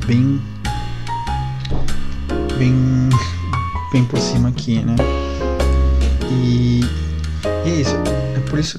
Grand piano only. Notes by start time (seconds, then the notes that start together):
0.66 G#5
1.08 A#5
1.28 G#5
2.29 D#3 G#3 C#4 F4
3.13 C6
3.53 C#6
3.75 B5
4.14 F#3 B3 E4 G#4
4.99 C#4 F4 G#4 C#5
5.40 C4 F4 G#4 C5
5.60 C#4 F4 G#4 C#5
6.20 F3 A#3 D#4 G#4
7.45 D#4 G#4 C5 D#5
7.85 F3 A#3 D4 D#4 G#4 D5
8.06 D#4 G#4 C5 D#5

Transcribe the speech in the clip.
bem bem bem por cima aqui, né? E, e é isso. É por isso